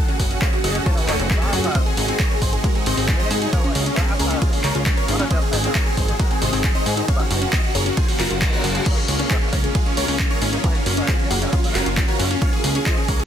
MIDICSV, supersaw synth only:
0, 0, Header, 1, 2, 480
1, 0, Start_track
1, 0, Key_signature, -5, "major"
1, 0, Tempo, 444444
1, 1891, Time_signature, 4, 2, 24, 8
1, 14296, End_track
2, 0, Start_track
2, 0, Title_t, "Supersaw synth"
2, 0, Program_c, 0, 81
2, 90, Note_on_c, 0, 66, 63
2, 183, Note_off_c, 0, 66, 0
2, 210, Note_on_c, 0, 66, 65
2, 303, Note_off_c, 0, 66, 0
2, 331, Note_on_c, 0, 66, 61
2, 424, Note_off_c, 0, 66, 0
2, 450, Note_on_c, 0, 73, 76
2, 450, Note_on_c, 0, 77, 88
2, 543, Note_off_c, 0, 73, 0
2, 543, Note_off_c, 0, 77, 0
2, 571, Note_on_c, 0, 66, 62
2, 664, Note_off_c, 0, 66, 0
2, 690, Note_on_c, 0, 66, 78
2, 691, Note_on_c, 0, 75, 95
2, 783, Note_off_c, 0, 66, 0
2, 784, Note_off_c, 0, 75, 0
2, 811, Note_on_c, 0, 66, 65
2, 904, Note_off_c, 0, 66, 0
2, 930, Note_on_c, 0, 69, 76
2, 930, Note_on_c, 0, 73, 87
2, 1023, Note_off_c, 0, 69, 0
2, 1023, Note_off_c, 0, 73, 0
2, 1052, Note_on_c, 0, 66, 64
2, 1144, Note_off_c, 0, 66, 0
2, 1171, Note_on_c, 0, 69, 82
2, 1171, Note_on_c, 0, 73, 99
2, 1264, Note_off_c, 0, 69, 0
2, 1264, Note_off_c, 0, 73, 0
2, 1291, Note_on_c, 0, 66, 60
2, 1384, Note_off_c, 0, 66, 0
2, 1411, Note_on_c, 0, 66, 64
2, 1504, Note_off_c, 0, 66, 0
2, 1531, Note_on_c, 0, 73, 97
2, 1532, Note_on_c, 0, 69, 78
2, 1624, Note_off_c, 0, 69, 0
2, 1624, Note_off_c, 0, 73, 0
2, 1651, Note_on_c, 0, 66, 67
2, 1744, Note_off_c, 0, 66, 0
2, 1771, Note_on_c, 0, 66, 65
2, 1864, Note_off_c, 0, 66, 0
2, 1891, Note_on_c, 0, 75, 97
2, 1892, Note_on_c, 0, 72, 79
2, 1984, Note_off_c, 0, 72, 0
2, 1984, Note_off_c, 0, 75, 0
2, 2010, Note_on_c, 0, 68, 65
2, 2104, Note_off_c, 0, 68, 0
2, 2131, Note_on_c, 0, 68, 69
2, 2224, Note_off_c, 0, 68, 0
2, 2253, Note_on_c, 0, 68, 65
2, 2345, Note_off_c, 0, 68, 0
2, 2374, Note_on_c, 0, 70, 76
2, 2374, Note_on_c, 0, 73, 91
2, 2465, Note_off_c, 0, 70, 0
2, 2465, Note_off_c, 0, 73, 0
2, 2494, Note_on_c, 0, 68, 63
2, 2586, Note_off_c, 0, 68, 0
2, 2613, Note_on_c, 0, 68, 80
2, 2613, Note_on_c, 0, 72, 95
2, 2705, Note_off_c, 0, 68, 0
2, 2705, Note_off_c, 0, 72, 0
2, 2735, Note_on_c, 0, 68, 63
2, 2826, Note_off_c, 0, 68, 0
2, 2853, Note_on_c, 0, 70, 91
2, 2854, Note_on_c, 0, 66, 73
2, 2945, Note_off_c, 0, 66, 0
2, 2945, Note_off_c, 0, 70, 0
2, 2975, Note_on_c, 0, 68, 62
2, 3066, Note_off_c, 0, 68, 0
2, 3095, Note_on_c, 0, 72, 77
2, 3095, Note_on_c, 0, 75, 96
2, 3186, Note_off_c, 0, 72, 0
2, 3186, Note_off_c, 0, 75, 0
2, 3214, Note_on_c, 0, 68, 65
2, 3305, Note_off_c, 0, 68, 0
2, 3336, Note_on_c, 0, 68, 67
2, 3427, Note_off_c, 0, 68, 0
2, 3454, Note_on_c, 0, 75, 97
2, 3455, Note_on_c, 0, 72, 77
2, 3545, Note_off_c, 0, 75, 0
2, 3546, Note_off_c, 0, 72, 0
2, 3573, Note_on_c, 0, 68, 67
2, 3665, Note_off_c, 0, 68, 0
2, 3691, Note_on_c, 0, 68, 67
2, 3784, Note_off_c, 0, 68, 0
2, 3813, Note_on_c, 0, 70, 78
2, 3813, Note_on_c, 0, 73, 102
2, 3905, Note_off_c, 0, 70, 0
2, 3905, Note_off_c, 0, 73, 0
2, 3931, Note_on_c, 0, 61, 64
2, 4024, Note_off_c, 0, 61, 0
2, 4051, Note_on_c, 0, 61, 64
2, 4144, Note_off_c, 0, 61, 0
2, 4170, Note_on_c, 0, 61, 65
2, 4264, Note_off_c, 0, 61, 0
2, 4289, Note_on_c, 0, 68, 78
2, 4289, Note_on_c, 0, 72, 92
2, 4383, Note_off_c, 0, 68, 0
2, 4383, Note_off_c, 0, 72, 0
2, 4410, Note_on_c, 0, 61, 65
2, 4503, Note_off_c, 0, 61, 0
2, 4528, Note_on_c, 0, 70, 93
2, 4529, Note_on_c, 0, 61, 81
2, 4623, Note_off_c, 0, 61, 0
2, 4623, Note_off_c, 0, 70, 0
2, 4651, Note_on_c, 0, 61, 64
2, 4744, Note_off_c, 0, 61, 0
2, 4770, Note_on_c, 0, 68, 93
2, 4771, Note_on_c, 0, 65, 77
2, 4864, Note_off_c, 0, 65, 0
2, 4864, Note_off_c, 0, 68, 0
2, 4892, Note_on_c, 0, 61, 63
2, 4984, Note_off_c, 0, 61, 0
2, 5012, Note_on_c, 0, 73, 99
2, 5013, Note_on_c, 0, 70, 82
2, 5105, Note_off_c, 0, 70, 0
2, 5105, Note_off_c, 0, 73, 0
2, 5132, Note_on_c, 0, 61, 66
2, 5224, Note_off_c, 0, 61, 0
2, 5251, Note_on_c, 0, 61, 67
2, 5344, Note_off_c, 0, 61, 0
2, 5370, Note_on_c, 0, 70, 77
2, 5370, Note_on_c, 0, 73, 97
2, 5464, Note_off_c, 0, 70, 0
2, 5464, Note_off_c, 0, 73, 0
2, 5490, Note_on_c, 0, 61, 68
2, 5583, Note_off_c, 0, 61, 0
2, 5611, Note_on_c, 0, 61, 67
2, 5704, Note_off_c, 0, 61, 0
2, 5730, Note_on_c, 0, 72, 77
2, 5730, Note_on_c, 0, 75, 105
2, 5823, Note_off_c, 0, 75, 0
2, 5824, Note_off_c, 0, 72, 0
2, 5850, Note_on_c, 0, 68, 65
2, 5943, Note_off_c, 0, 68, 0
2, 5970, Note_on_c, 0, 68, 69
2, 6063, Note_off_c, 0, 68, 0
2, 6091, Note_on_c, 0, 68, 66
2, 6184, Note_off_c, 0, 68, 0
2, 6210, Note_on_c, 0, 70, 78
2, 6210, Note_on_c, 0, 73, 90
2, 6303, Note_off_c, 0, 73, 0
2, 6304, Note_off_c, 0, 70, 0
2, 6330, Note_on_c, 0, 68, 65
2, 6423, Note_off_c, 0, 68, 0
2, 6451, Note_on_c, 0, 68, 78
2, 6451, Note_on_c, 0, 72, 91
2, 6544, Note_off_c, 0, 68, 0
2, 6544, Note_off_c, 0, 72, 0
2, 6569, Note_on_c, 0, 68, 65
2, 6663, Note_off_c, 0, 68, 0
2, 6691, Note_on_c, 0, 66, 78
2, 6691, Note_on_c, 0, 70, 86
2, 6784, Note_off_c, 0, 66, 0
2, 6784, Note_off_c, 0, 70, 0
2, 6811, Note_on_c, 0, 68, 65
2, 6904, Note_off_c, 0, 68, 0
2, 6930, Note_on_c, 0, 72, 77
2, 6931, Note_on_c, 0, 75, 93
2, 7023, Note_off_c, 0, 72, 0
2, 7024, Note_off_c, 0, 75, 0
2, 7051, Note_on_c, 0, 68, 62
2, 7144, Note_off_c, 0, 68, 0
2, 7169, Note_on_c, 0, 68, 67
2, 7263, Note_off_c, 0, 68, 0
2, 7289, Note_on_c, 0, 72, 82
2, 7289, Note_on_c, 0, 75, 98
2, 7383, Note_off_c, 0, 72, 0
2, 7383, Note_off_c, 0, 75, 0
2, 7409, Note_on_c, 0, 68, 63
2, 7503, Note_off_c, 0, 68, 0
2, 7530, Note_on_c, 0, 68, 63
2, 7623, Note_off_c, 0, 68, 0
2, 7650, Note_on_c, 0, 77, 101
2, 7651, Note_on_c, 0, 73, 78
2, 7744, Note_off_c, 0, 73, 0
2, 7744, Note_off_c, 0, 77, 0
2, 7770, Note_on_c, 0, 66, 68
2, 7863, Note_off_c, 0, 66, 0
2, 7889, Note_on_c, 0, 66, 68
2, 7983, Note_off_c, 0, 66, 0
2, 8007, Note_on_c, 0, 66, 65
2, 8102, Note_off_c, 0, 66, 0
2, 8127, Note_on_c, 0, 66, 77
2, 8128, Note_on_c, 0, 75, 90
2, 8222, Note_off_c, 0, 66, 0
2, 8222, Note_off_c, 0, 75, 0
2, 8247, Note_on_c, 0, 66, 68
2, 8342, Note_off_c, 0, 66, 0
2, 8367, Note_on_c, 0, 70, 84
2, 8368, Note_on_c, 0, 73, 96
2, 8462, Note_off_c, 0, 70, 0
2, 8462, Note_off_c, 0, 73, 0
2, 8488, Note_on_c, 0, 66, 64
2, 8582, Note_off_c, 0, 66, 0
2, 8607, Note_on_c, 0, 68, 79
2, 8607, Note_on_c, 0, 72, 85
2, 8702, Note_off_c, 0, 68, 0
2, 8702, Note_off_c, 0, 72, 0
2, 8728, Note_on_c, 0, 66, 64
2, 8822, Note_off_c, 0, 66, 0
2, 8848, Note_on_c, 0, 66, 84
2, 8848, Note_on_c, 0, 70, 96
2, 8942, Note_off_c, 0, 70, 0
2, 8943, Note_off_c, 0, 66, 0
2, 8969, Note_on_c, 0, 66, 62
2, 9063, Note_off_c, 0, 66, 0
2, 9089, Note_on_c, 0, 66, 69
2, 9183, Note_off_c, 0, 66, 0
2, 9209, Note_on_c, 0, 70, 93
2, 9210, Note_on_c, 0, 66, 80
2, 9303, Note_off_c, 0, 66, 0
2, 9303, Note_off_c, 0, 70, 0
2, 9329, Note_on_c, 0, 66, 65
2, 9423, Note_off_c, 0, 66, 0
2, 9448, Note_on_c, 0, 66, 63
2, 9542, Note_off_c, 0, 66, 0
2, 9570, Note_on_c, 0, 70, 78
2, 9570, Note_on_c, 0, 73, 101
2, 9663, Note_off_c, 0, 70, 0
2, 9663, Note_off_c, 0, 73, 0
2, 9689, Note_on_c, 0, 61, 64
2, 9783, Note_off_c, 0, 61, 0
2, 9809, Note_on_c, 0, 61, 67
2, 9903, Note_off_c, 0, 61, 0
2, 9928, Note_on_c, 0, 61, 61
2, 10023, Note_off_c, 0, 61, 0
2, 10048, Note_on_c, 0, 68, 76
2, 10048, Note_on_c, 0, 72, 88
2, 10142, Note_off_c, 0, 72, 0
2, 10143, Note_off_c, 0, 68, 0
2, 10168, Note_on_c, 0, 61, 65
2, 10262, Note_off_c, 0, 61, 0
2, 10289, Note_on_c, 0, 61, 79
2, 10289, Note_on_c, 0, 70, 93
2, 10383, Note_off_c, 0, 61, 0
2, 10383, Note_off_c, 0, 70, 0
2, 10409, Note_on_c, 0, 61, 65
2, 10503, Note_off_c, 0, 61, 0
2, 10528, Note_on_c, 0, 65, 77
2, 10529, Note_on_c, 0, 68, 92
2, 10622, Note_off_c, 0, 65, 0
2, 10623, Note_off_c, 0, 68, 0
2, 10648, Note_on_c, 0, 61, 65
2, 10742, Note_off_c, 0, 61, 0
2, 10769, Note_on_c, 0, 70, 79
2, 10769, Note_on_c, 0, 73, 96
2, 10863, Note_off_c, 0, 70, 0
2, 10863, Note_off_c, 0, 73, 0
2, 10889, Note_on_c, 0, 61, 63
2, 10983, Note_off_c, 0, 61, 0
2, 11007, Note_on_c, 0, 61, 67
2, 11102, Note_off_c, 0, 61, 0
2, 11127, Note_on_c, 0, 73, 94
2, 11128, Note_on_c, 0, 70, 78
2, 11222, Note_off_c, 0, 70, 0
2, 11222, Note_off_c, 0, 73, 0
2, 11248, Note_on_c, 0, 61, 66
2, 11342, Note_off_c, 0, 61, 0
2, 11369, Note_on_c, 0, 61, 65
2, 11463, Note_off_c, 0, 61, 0
2, 11489, Note_on_c, 0, 66, 75
2, 11489, Note_on_c, 0, 70, 104
2, 11583, Note_off_c, 0, 66, 0
2, 11583, Note_off_c, 0, 70, 0
2, 11609, Note_on_c, 0, 61, 65
2, 11703, Note_off_c, 0, 61, 0
2, 11728, Note_on_c, 0, 61, 67
2, 11822, Note_off_c, 0, 61, 0
2, 11847, Note_on_c, 0, 61, 67
2, 11942, Note_off_c, 0, 61, 0
2, 11966, Note_on_c, 0, 65, 77
2, 11967, Note_on_c, 0, 68, 92
2, 12061, Note_off_c, 0, 65, 0
2, 12062, Note_off_c, 0, 68, 0
2, 12087, Note_on_c, 0, 61, 63
2, 12182, Note_off_c, 0, 61, 0
2, 12208, Note_on_c, 0, 58, 85
2, 12209, Note_on_c, 0, 66, 93
2, 12302, Note_off_c, 0, 58, 0
2, 12303, Note_off_c, 0, 66, 0
2, 12329, Note_on_c, 0, 61, 66
2, 12423, Note_off_c, 0, 61, 0
2, 12446, Note_on_c, 0, 61, 76
2, 12447, Note_on_c, 0, 65, 86
2, 12542, Note_off_c, 0, 61, 0
2, 12542, Note_off_c, 0, 65, 0
2, 12567, Note_on_c, 0, 61, 67
2, 12662, Note_off_c, 0, 61, 0
2, 12689, Note_on_c, 0, 66, 83
2, 12689, Note_on_c, 0, 70, 96
2, 12783, Note_off_c, 0, 66, 0
2, 12783, Note_off_c, 0, 70, 0
2, 12807, Note_on_c, 0, 61, 63
2, 12902, Note_off_c, 0, 61, 0
2, 12927, Note_on_c, 0, 61, 68
2, 13022, Note_off_c, 0, 61, 0
2, 13046, Note_on_c, 0, 66, 75
2, 13046, Note_on_c, 0, 70, 96
2, 13141, Note_off_c, 0, 70, 0
2, 13142, Note_off_c, 0, 66, 0
2, 13167, Note_on_c, 0, 61, 68
2, 13262, Note_off_c, 0, 61, 0
2, 13287, Note_on_c, 0, 61, 66
2, 13382, Note_off_c, 0, 61, 0
2, 13408, Note_on_c, 0, 73, 76
2, 13408, Note_on_c, 0, 77, 97
2, 13502, Note_off_c, 0, 73, 0
2, 13502, Note_off_c, 0, 77, 0
2, 13528, Note_on_c, 0, 68, 66
2, 13622, Note_off_c, 0, 68, 0
2, 13647, Note_on_c, 0, 68, 67
2, 13742, Note_off_c, 0, 68, 0
2, 13771, Note_on_c, 0, 68, 65
2, 13864, Note_off_c, 0, 68, 0
2, 13889, Note_on_c, 0, 72, 77
2, 13890, Note_on_c, 0, 75, 89
2, 13983, Note_off_c, 0, 72, 0
2, 13983, Note_off_c, 0, 75, 0
2, 14011, Note_on_c, 0, 68, 67
2, 14104, Note_off_c, 0, 68, 0
2, 14130, Note_on_c, 0, 70, 81
2, 14130, Note_on_c, 0, 73, 92
2, 14223, Note_off_c, 0, 70, 0
2, 14224, Note_off_c, 0, 73, 0
2, 14250, Note_on_c, 0, 68, 66
2, 14296, Note_off_c, 0, 68, 0
2, 14296, End_track
0, 0, End_of_file